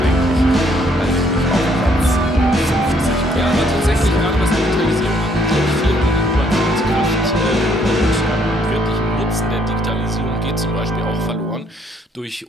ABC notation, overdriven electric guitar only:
X:1
M:4/4
L:1/8
Q:"Swing" 1/4=121
K:Am
V:1 name="Overdriven electric guitar" clef=bass
[F,,C,] [F,,C,] [F,,D,] [F,,D,] [F,,C,] [F,,C,] [F,,D,] [F,,D,] | [E,,B,,] [E,,B,,] [E,,^C,] [E,,C,] [E,,B,,] [E,,B,,] [E,,C,] [E,,C,] | [A,,E,] [A,,E,] [A,,^F,] [A,,F,] [A,,E,] [A,,E,] [A,,F,] [A,,F,] | [A,,E,] [A,,E,] [A,,^F,] [A,,F,] [A,,E,] [A,,E,] [A,,F,] [A,,F,] |
[A,,E,A,]8- | [A,,E,A,]8 |]